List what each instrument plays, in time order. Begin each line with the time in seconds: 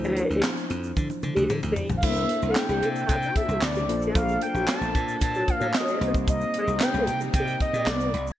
Already playing: slap bass D2, tine electric piano F3 D4 E4 C5
0.04 shaker
0.17 closed hi-hat, shaker
0.30 slap bass D2, shaker
0.43 snare, clap, closed hi-hat, shaker
0.57 shaker
0.70 slap bass F2, closed hi-hat, shaker
0.84 shaker
0.97 slap bass D3, kick, high tom, shaker
1.10 high tom, shaker
1.23 slap bass D3, mid tom, shaker
1.36 slap bass D2, mid tom, shaker
1.50 slap bass D3, mid tom, shaker
1.63 slap bass D2, mid tom, shaker
1.76 floor tom, shaker
1.89 slap bass A#1, floor tom, shaker
1.97 analog synth lead F5
2.02 slap bass C2, analog synth pad C3 A#3 D4 E4 A4, tine electric piano A#3 D4 E4 A4 C5, analog synth lead E5, kick, crash, shaker
2.15 shaker
2.29 closed hi-hat
2.42 slap bass C2, shaker
2.50 analog synth lead F#5
2.55 analog synth lead G5, snare, clap, closed hi-hat, shaker
2.69 slap bass C2, shaker
2.82 slap bass C3, closed hi-hat, shaker
2.96 shaker
3.09 slap bass C3, analog synth lead G5, kick, closed hi-hat, shaker
3.22 shaker
3.36 analog synth lead E5, kick, closed hi-hat
3.49 slap bass C2, shaker
3.61 slap bass D2, analog synth lead D5, snare, clap, closed hi-hat, shaker
3.75 shaker
3.88 slap bass A#1, tine electric piano A#3 D4 F4 A4 C5, analog synth pad A#3 A4, closed hi-hat
4.02 shaker
4.15 slap bass A#1, analog synth lead F5, kick, closed hi-hat, shaker
4.29 shaker
4.41 analog synth lead G5, closed hi-hat
4.54 slap bass A#1, shaker
4.68 analog synth lead A5, snare, clap, closed hi-hat, shaker
4.81 slap bass A#1, shaker
4.95 slap bass A#2, kick, closed hi-hat, shaker
5.08 shaker
5.21 slap bass A#2, analog synth lead A5, kick, closed hi-hat, shaker
5.34 shaker
5.48 analog synth lead F5, kick, closed hi-hat
5.61 slap bass A2, shaker
5.74 analog synth lead D#5, snare, clap, closed hi-hat, shaker
5.88 shaker
6.00 slap bass C2, analog synth pad C3 G3 D#4, tine electric piano A#3 C4 D#4 G4 C5, closed hi-hat
6.14 kick, shaker
6.28 analog synth lead D#5, kick, closed hi-hat, shaker
6.41 shaker
6.54 closed hi-hat
6.67 slap bass C2, shaker
6.80 analog synth lead G5, snare, clap, closed hi-hat, shaker
6.94 slap bass C2, shaker
7.07 slap bass C3, analog synth lead G5, closed hi-hat, shaker
7.21 shaker
7.34 slap bass C3, analog synth lead G5, kick, closed hi-hat, shaker
7.47 shaker
7.60 analog synth lead D#5, kick, closed hi-hat
7.73 slap bass A#2, shaker
7.86 slap bass C2, analog synth lead D5, snare, clap, closed hi-hat, shaker
8.00 shaker
8.14 slap bass C2, closed hi-hat
8.27 shaker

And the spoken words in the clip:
É, ele, ele tem que entender cada um, ele tem que ser amigo, né, dos seus atletas para entender, porque como